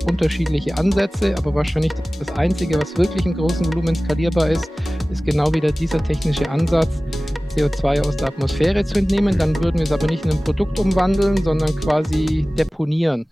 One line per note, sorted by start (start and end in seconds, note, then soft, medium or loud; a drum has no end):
0.00 0.20 B1 loud
0.00 6.46 B3 medium
0.00 0.88 D4 medium
0.00 5.76 D4 medium
0.00 0.88 E4 medium
0.00 0.88 F#4 medium
0.00 0.88 A4 medium
0.00 0.88 C#5 medium
0.00 closed hi-hat medium
0.08 cross-stick loud
0.23 0.52 B1 medium
0.23 closed hi-hat soft
0.31 open hi-hat medium
0.46 cross-stick medium
0.46 closed hi-hat medium
0.54 0.89 B1 loud
0.69 closed hi-hat soft
0.77 open hi-hat loud
0.91 0.98 B1 medium
0.91 1.20 D4 medium
0.91 1.20 E4 medium
0.91 1.20 F#4 medium
0.91 1.20 A4 medium
0.91 1.20 C#5 medium
0.91 closed hi-hat medium
0.99 cross-stick loud
1.14 kick loud
1.14 closed hi-hat soft
1.22 1.61 B1 loud
1.22 1.31 D4 medium
1.22 1.31 E4 medium
1.22 1.31 F#4 medium
1.22 1.31 A4 medium
1.22 1.31 C#5 loud
1.22 open hi-hat medium
1.37 kick loud
1.37 closed hi-hat medium
1.59 1.79 A1 loud
1.67 kick medium
1.67 open hi-hat loud
1.82 2.02 B1 medium
1.82 closed hi-hat medium
1.90 2.00 D4 medium
1.90 2.00 E4 medium
1.90 2.00 F#4 medium
1.90 2.00 A4 medium
1.90 2.00 C#5 loud
1.90 cross-stick loud
2.05 2.34 B1 medium
2.05 kick medium
2.05 closed hi-hat soft
2.13 open hi-hat medium
2.28 2.69 D4 medium
2.28 2.69 E4 medium
2.28 2.69 F#4 medium
2.28 2.69 A4 medium
2.28 2.69 C#5 loud
2.28 cross-stick medium
2.28 closed hi-hat medium
2.36 2.71 B1 medium
2.36 kick loud
2.50 closed hi-hat soft
2.58 open hi-hat loud
2.73 2.80 B1 medium
2.73 3.02 D4 loud
2.73 3.02 E4 medium
2.73 3.02 F#4 medium
2.73 3.02 A4 medium
2.73 3.02 C#5 loud
2.73 closed hi-hat medium
2.81 cross-stick loud
2.96 kick loud
2.96 closed hi-hat soft
3.04 3.43 B1 loud
3.04 3.13 D4 medium
3.04 3.13 E4 medium
3.04 3.13 F#4 medium
3.04 3.13 A4 medium
3.04 3.13 C#5 medium
3.04 open hi-hat medium
3.18 kick loud
3.18 closed hi-hat medium
3.41 3.61 A1 loud
3.49 4.51 D4 medium
3.49 4.51 E4 medium
3.49 4.51 F#4 medium
3.49 4.51 A4 medium
3.49 4.51 C#5 medium
3.49 open hi-hat loud
3.64 3.84 B1 medium
3.64 closed hi-hat medium
3.72 cross-stick loud
3.87 4.16 B1 medium
3.87 closed hi-hat soft
3.95 open hi-hat medium
4.10 cross-stick medium
4.10 closed hi-hat medium
4.17 4.52 B1 loud
4.32 closed hi-hat soft
4.40 open hi-hat loud
4.55 4.62 B1 loud
4.55 4.84 D4 medium
4.55 4.84 E4 medium
4.55 4.84 F#4 medium
4.55 4.84 A4 medium
4.55 4.84 C#5 medium
4.55 closed hi-hat medium
4.63 cross-stick loud
4.77 kick loud
4.77 closed hi-hat soft
4.85 5.21 B1 loud
4.85 4.95 D4 medium
4.85 4.95 E4 medium
4.85 4.95 F#4 medium
4.85 4.95 A4 medium
4.85 4.95 C#5 loud
4.85 open hi-hat medium
5.00 kick loud
5.00 closed hi-hat medium
5.23 5.43 B1 medium
5.31 kick medium
5.31 open hi-hat loud
5.46 5.53 A1 medium
5.46 closed hi-hat medium
5.54 5.63 D4 medium
5.54 5.63 E4 medium
5.54 5.63 F#4 medium
5.54 5.63 A4 medium
5.54 5.63 C#5 loud
5.54 cross-stick loud
5.68 5.98 F#1 medium
5.68 kick medium
5.68 closed hi-hat soft
5.76 12.69 F#4 medium
5.76 open hi-hat medium
5.91 6.33 A3 medium
5.91 6.33 B3 medium
5.91 6.33 C#4 medium
5.91 6.33 E4 medium
5.91 6.33 G#4 loud
5.91 cross-stick medium
5.91 closed hi-hat medium
5.99 6.34 F#1 loud
5.99 kick loud
6.05 12.69 C#5 medium
6.14 closed hi-hat soft
6.22 open hi-hat loud
6.36 6.44 F#1 loud
6.36 6.65 A3 loud
6.36 6.65 B3 medium
6.36 6.65 C#4 medium
6.36 6.65 E4 medium
6.36 6.65 G#4 loud
6.36 closed hi-hat medium
6.45 cross-stick loud
6.59 kick loud
6.59 closed hi-hat soft
6.67 7.06 F#1 loud
6.67 6.77 A3 medium
6.67 6.77 B3 medium
6.67 6.77 C#4 medium
6.67 6.77 E4 medium
6.67 6.77 G#4 medium
6.67 open hi-hat medium
6.82 kick loud
6.82 closed hi-hat medium
7.05 7.25 E1 loud
7.13 8.15 A3 medium
7.13 8.15 B3 medium
7.13 8.15 C#4 medium
7.13 8.15 E4 medium
7.13 8.15 G#4 medium
7.13 open hi-hat loud
7.28 7.47 F#1 loud
7.28 closed hi-hat medium
7.36 cross-stick loud
7.50 7.80 F#1 medium
7.50 closed hi-hat medium
7.58 open hi-hat medium
7.73 cross-stick medium
7.73 closed hi-hat medium
7.81 8.16 F#1 loud
7.96 closed hi-hat soft
8.04 open hi-hat loud
8.18 8.26 F#1 loud
8.18 8.47 A3 medium
8.18 8.47 B3 medium
8.18 8.47 C#4 medium
8.18 8.47 E4 medium
8.18 8.47 G#4 medium
8.18 closed hi-hat medium
8.26 cross-stick loud
8.41 kick loud
8.41 closed hi-hat soft
8.49 8.88 F#1 loud
8.49 8.59 A3 medium
8.49 8.59 B3 medium
8.49 8.59 C#4 medium
8.49 8.59 E4 medium
8.49 8.59 G#4 loud
8.49 open hi-hat medium
8.64 kick loud
8.64 closed hi-hat medium
8.87 9.06 E1 loud
8.95 kick medium
8.95 open hi-hat loud
9.09 9.29 F#1 medium
9.09 closed hi-hat medium
9.17 9.27 A3 medium
9.17 9.27 B3 medium
9.17 9.27 C#4 medium
9.17 9.27 E4 medium
9.17 9.27 G#4 medium
9.17 cross-stick loud
9.32 9.61 F#1 medium
9.32 kick medium
9.32 closed hi-hat medium
9.40 open hi-hat medium
9.55 9.97 A3 medium
9.55 9.97 B3 medium
9.55 9.97 C#4 medium
9.55 9.97 E4 medium
9.55 9.97 G#4 loud
9.55 cross-stick medium
9.55 closed hi-hat medium
9.63 9.98 F#1 loud
9.63 kick loud
9.78 closed hi-hat soft
9.86 open hi-hat loud
10.00 10.07 F#1 loud
10.00 10.29 A3 loud
10.00 10.29 B3 medium
10.00 10.29 C#4 medium
10.00 10.29 E4 medium
10.00 10.29 G#4 loud
10.00 closed hi-hat medium
10.08 cross-stick loud
10.23 kick loud
10.23 closed hi-hat soft
10.31 10.70 F#1 loud
10.31 10.40 A3 medium
10.31 10.40 B3 medium
10.31 10.40 C#4 medium
10.31 10.40 E4 medium
10.31 10.40 G#4 medium
10.31 open hi-hat medium
10.46 kick loud
10.46 closed hi-hat medium
10.69 10.88 E1 loud
10.76 11.79 A3 medium
10.76 11.79 B3 medium
10.76 11.79 C#4 medium
10.76 11.79 E4 medium
10.76 11.79 G#4 medium
10.76 open hi-hat loud
10.91 11.11 F#1 loud
10.91 closed hi-hat medium
10.99 cross-stick loud
11.14 11.43 F#1 medium
11.14 closed hi-hat medium
11.22 open hi-hat medium
11.37 cross-stick medium
11.37 closed hi-hat medium
11.45 11.80 F#1 medium
11.60 closed hi-hat soft
11.67 open hi-hat loud
11.82 11.89 F#1 loud
11.82 12.11 A3 medium
11.82 12.11 B3 medium
11.82 12.11 C#4 medium
11.82 12.11 E4 medium
11.82 12.11 G#4 medium
11.82 closed hi-hat medium
11.90 cross-stick loud
12.05 kick loud
12.05 closed hi-hat soft
12.13 12.52 F#1 loud
12.13 12.22 A3 medium
12.13 12.22 B3 medium
12.13 12.22 C#4 medium
12.13 12.22 E4 medium
12.13 12.22 G#4 loud
12.13 open hi-hat loud
12.27 kick loud
12.27 closed hi-hat medium
12.50 12.69 E1 loud
12.58 open hi-hat loud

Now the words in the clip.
unterschiedliche Ansätze, aber wahrscheinlich das Einzige, was wirklich in großen Volumen skalierbar ist, ist genau wieder dieser technische Ansatz, CO2 aus der Atmosphäre zu entnehmen. Mhm. Dann würden wir es aber nicht in ein Produkt umwandeln, sondern quasi deponieren.